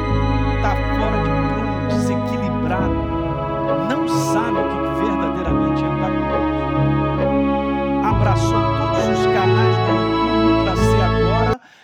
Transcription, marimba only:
0.11 G#2
0.56 G#2
1.01 G#3
1.46 G#2
1.91 G#3
2.36 G#3
2.81 C#3
3.25 C#3
3.69 C#4
4.13 C#3
4.57 C#4
5.01 C#4
5.46 C#3
5.89 C#3
6.33 C#4
6.77 C#3
7.21 C#4
7.66 C#4
8.11 A2
8.54 A2
8.99 A3
9.43 A2
9.88 A3
10.33 A3
10.79 A2
11.24 A2

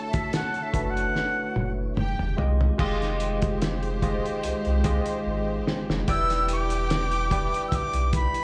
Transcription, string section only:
Already playing: A4 A5
1.97 G4 G5
2.79 G#3 G4 C5
6.08 G4 G5

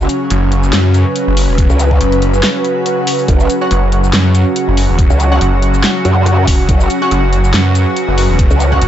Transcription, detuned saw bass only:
0.31 F#1
0.73 F#2
1.27 F#1
1.49 E1
2.01 F#1
3.71 F#1
4.13 F#2
4.68 F#1
4.89 E1
5.41 F#1
6.48 E1
7.11 F#1
7.54 F#2
8.08 F#1
8.29 E1
8.82 F#1

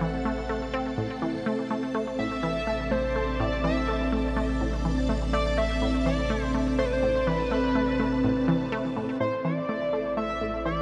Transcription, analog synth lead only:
Already playing: F#5
2.19 E5
2.91 C5
3.40 D5
3.64 E5
5.33 D5
5.58 E5
6.06 D5
6.78 C5
6.85 B4
6.93 C5
7.27 B4
9.20 C5
9.45 D5
10.17 E5
10.65 D5

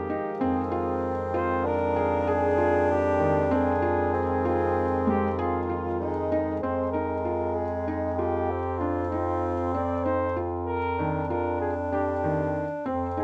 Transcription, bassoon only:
Already playing: D4
0.39 C4
1.64 D4
4.14 C4
6.00 G#3
6.63 G#3
8.50 C4
10.98 D4
12.86 C4

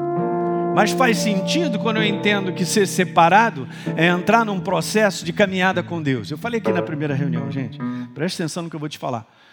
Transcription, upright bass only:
Already playing: G#1
0.18 G1
1.40 A#1
1.70 C#2
2.01 C2
4.57 F2
4.79 E2
5.01 F2
5.22 E2
5.47 G2
5.72 A2
5.95 C2
6.18 E2
6.43 G2
6.65 A2
6.88 C3
7.10 E3
7.35 C#3
7.57 D3
7.79 B2

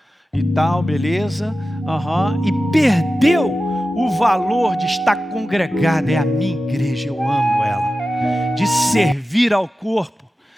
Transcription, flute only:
1.46 G#5
1.82 F#5
2.28 A5
2.35 A#5
2.89 F#5
3.24 F#5
3.60 G#5
3.96 F#5
7.18 G#5
7.99 F5
8.06 F#5
8.60 A#5
8.95 F#5

